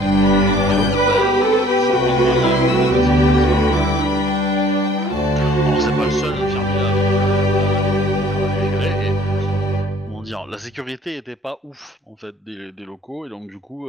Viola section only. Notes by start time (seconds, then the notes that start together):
0.00 D4
0.94 B4
1.19 G4
1.43 A4
1.67 G4
1.92 F#4
2.41 E4
2.68 F#4
2.92 G4
3.44 F#4
3.71 E4
3.98 D4
5.12 F#4
6.34 G4